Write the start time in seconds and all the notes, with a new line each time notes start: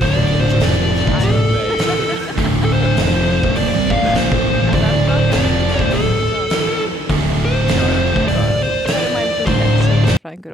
0.01 D1 D2 A2 D3 D5, kick, open hi-hat
0.41 C5
0.59 F1 F2 C3 F3, snare, open hi-hat
0.64 D5
0.97 snare
1.07 D1 D2 A2, kick
1.20 D1 D2 A2 A4, open hi-hat
1.79 snare, open hi-hat
2.38 D1 D2 A2 D3, kick, open hi-hat
2.65 A4
2.73 C5
2.97 F1 F2 C3 F3, snare, open hi-hat
3.43 D1 D2 A2, kick
3.55 D#1 D#2 A#2 D5, open hi-hat
3.74 C2 C3 G3
3.90 G#1 G#2 D#3 F5, kick
4.03 D1 D2 A2
4.14 A#1 A#2 F3 C5, snare, open hi-hat
4.32 D1 D2 A2, kick
4.50 A#1 A#2 F3
4.61 A1 A2 E3
4.72 D1 D2 A2 D3 D5, kick, open hi-hat
5.09 C5
5.32 F1 F2 C3 F3 D5, snare, open hi-hat
5.68 snare
5.79 D1 D2 A2 C5, kick
5.91 D1 D2 A2 A4, open hi-hat
6.50 snare, open hi-hat
7.09 D1 D2 A2 D3, kick, open hi-hat
7.45 C5
7.68 F1 F2 C3 F3, snare, open hi-hat
8.15 D1 D2 A2, kick
8.28 D1 D2 A2 D5, open hi-hat
8.63 C5
8.86 D5, snare, open hi-hat
9.46 D1 D2 A2 D3 C5, kick, open hi-hat
9.81 D5
10.05 F1 F2 C3 C5, snare, open hi-hat
10.09 F3